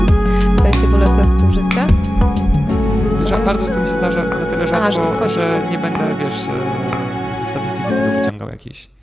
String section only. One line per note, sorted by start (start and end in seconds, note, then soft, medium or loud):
0.00 2.65 C#3 medium
0.00 2.65 F#3 medium
0.00 2.65 A3 medium
0.00 2.65 G#5 medium
2.69 8.29 A2 medium
2.69 8.29 F#3 medium
2.69 8.29 C#4 medium
2.69 8.29 F#4 medium
2.69 8.29 G#5 medium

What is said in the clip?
W sensie bolesne współżycie? Ża- ja- Bardzo rzadko mi się zdarza, na tyle że ty rzadko, wchodzisz że w to. nie będę, No. wiesz, e, statystyki z tego wyciągał jakieś.